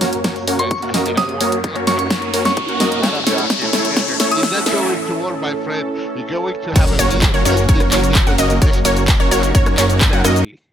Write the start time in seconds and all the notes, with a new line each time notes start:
Already playing: F#2 F#3 C#4 A#4, riser
0.01 A#3 C#4 F#4 A#4 C#5, snare, open hi-hat
0.13 closed hi-hat
0.24 A#3 C#4 F#4 A#4 C#5, kick, snare, closed hi-hat
0.36 closed hi-hat
0.48 A#3 C#4 F#4 A#4 C#5, open hi-hat
0.59 C#6, closed hi-hat
0.71 kick, closed hi-hat
0.82 A#3 C#4 F#4 A#4 F#5, closed hi-hat
0.94 A#3 C#4 F#4 A#4 D#5, snare, open hi-hat
1.06 closed hi-hat
1.17 A#3 C#4 D#4 F#4 A#4 C#5 D#6, kick, snare, closed hi-hat
1.29 closed hi-hat
1.41 A#3 C#4 F#4 A#4 C#5, open hi-hat
1.52 closed hi-hat
1.64 kick, closed hi-hat
1.76 A#3 C#4 F#4 A#4 C#5, closed hi-hat
1.87 A#3 C#4 F#4 A#4 C#5 C#6, snare, open hi-hat
1.99 C#6, closed hi-hat
2.10 A#3 C#4 F#4 A#4 C#5, kick, snare, closed hi-hat
2.22 closed hi-hat
2.34 A#3 C#4 F#4 A#4 C#5, open hi-hat
2.45 C#6, snare, closed hi-hat
2.57 kick, closed hi-hat
2.69 A#3 C#4 F#4 A#4 F#5, closed hi-hat
2.80 A#3 C#4 F#4 A#4 D#5, snare, open hi-hat
2.92 closed hi-hat
3.03 A2 E3 A3 C#4 E4 A4 C#5, kick, snare, closed hi-hat
3.15 closed hi-hat
3.27 A3 C#4 E4 A4 C#5, snare, open hi-hat
3.38 closed hi-hat
3.50 kick, snare, closed hi-hat
3.62 A3 C#4 E4 A4 C#5, closed hi-hat
3.73 A3 C#4 E4 A4 C#5, snare, open hi-hat
3.85 closed hi-hat
3.96 A3 C#4 E4 A4 C#5, kick, snare, closed hi-hat
4.08 closed hi-hat
4.20 A3 C#4 E4 A4 C#5, snare, open hi-hat
4.31 E6, closed hi-hat
4.43 kick, snare, closed hi-hat
4.55 A3 C#4 E4 A4 F#5, closed hi-hat
4.66 A3 C#4 E4 A4 E5, snare, open hi-hat
4.78 closed hi-hat
6.76 F#1 F#3 A#3 C#4 F#4 A#4 C#5, kick, closed hi-hat, crash, impact, shaker
6.87 closed hi-hat, shaker
6.99 F#1 A#3 C#4 F#4 A#4 C#5, open hi-hat, shaker
7.11 closed hi-hat, shaker
7.22 kick, clap, closed hi-hat, shaker
7.34 F#1 A#3 C#4 F#4 A#4 C#5, closed hi-hat, shaker
7.45 F#1 A#3 C#4 F#4 A#4 C#5, open hi-hat, shaker
7.57 closed hi-hat, shaker
7.69 F#1 A#3 C#4 F#4 A#4 C#5, kick, closed hi-hat, shaker
7.80 cross-stick, closed hi-hat, shaker
7.92 F#1 A#3 C#4 F#4 A#4 C#5, clap, open hi-hat, shaker
8.04 closed hi-hat, shaker
8.15 kick, clap, closed hi-hat, shaker
8.27 F#1 A#3 C#4 F#4 A#4 F#5, closed hi-hat, shaker
8.38 F#1 A#3 C#4 F#4 A#4 D#5, open hi-hat, shaker
8.50 closed hi-hat, shaker
8.62 F#1 A#3 C#4 D#4 F#4 A#4 C#5, kick, closed hi-hat, shaker
8.73 closed hi-hat, shaker
8.85 F#1 A#3 C#4 F#4 A#4 C#5, open hi-hat, shaker
8.97 closed hi-hat, shaker
9.08 kick, clap, closed hi-hat, shaker
9.20 F#1 A#3 C#4 F#4 A#4 C#5, closed hi-hat, shaker
9.31 F#1 A#3 C#4 F#4 A#4 C#5, open hi-hat, shaker
9.43 closed hi-hat, shaker
9.55 F#1 A#3 C#4 F#4 A#4 C#5, kick, closed hi-hat, shaker
9.66 cross-stick, closed hi-hat, shaker
9.78 F#1 A#3 C#4 F#4 A#4 C#5, clap, open hi-hat, shaker
9.90 closed hi-hat, shaker
10.01 kick, clap, closed hi-hat, shaker
10.13 F#2 A#3 C#4 F#4 A#4 F#5, closed hi-hat, shaker
10.24 F#2 A#3 C#4 F#4 A#4 D#5, cross-stick, open hi-hat, shaker
10.36 closed hi-hat, shaker